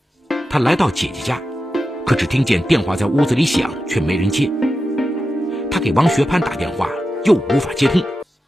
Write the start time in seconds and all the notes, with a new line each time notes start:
0.30 D4 E4 F4 C5
0.40 C4 E4 F4 A4
0.66 D4 E4 F4 C5
1.74 D4 E4 F4 C5
1.84 C4 E4 F4 A4
2.10 D4 E4 F4 C5
3.18 C4 D4 D#4 A#4
3.27 A#3 D4 D#4 G4
3.54 C4 D4 D#4 A#4
4.62 C4 D4 D#4 A#4
4.72 A#3 D4 D#4 G4
4.98 C4 D4 D#4 A#4
6.06 G4 A4 A#4 F5
6.15 F4 A4 A#4 D5
6.42 G4 A4 A#4 F5
7.50 G4 A4 A#4 F5
7.59 F4 A4 A#4 D5
7.85 G4 A4 A#4 F5